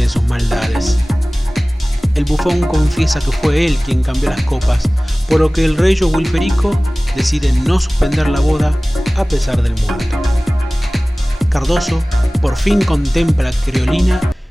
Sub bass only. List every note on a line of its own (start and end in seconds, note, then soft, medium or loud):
0.39 0.54 D#1 loud
0.86 1.01 A#1 medium
1.33 1.48 D#1 medium
1.80 1.95 D#1 medium
2.27 2.42 D#1 loud
2.74 2.89 A#1 medium
3.21 3.35 D#1 medium
3.68 3.82 D#1 medium
4.14 4.29 D#1 loud
4.61 4.76 A#1 medium
5.08 5.23 D#1 medium
5.55 5.70 D#1 medium
6.02 6.17 D#1 loud
6.49 6.64 A#1 medium
6.96 7.10 D#1 medium
7.43 7.57 A#1 medium
7.89 8.04 D#1 loud
8.36 8.51 A#1 medium
8.83 8.98 D#1 medium
9.30 9.45 D#1 medium
9.77 9.92 D#1 loud
10.24 10.38 A#1 medium
10.71 10.85 D#1 medium
11.18 11.32 D#1 medium
11.64 11.79 D#1 loud
12.11 12.26 A#1 medium
12.58 12.73 D#1 medium
13.05 13.20 D#1 medium
13.52 13.67 D#1 loud
13.99 14.13 A#1 medium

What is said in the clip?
de sus maldades. El bufón confiesa que fue él quien cambió las copas, por lo que el rey Wilferico decide no suspender la boda a pesar del muerto. Cardoso por fin contempla a Criolina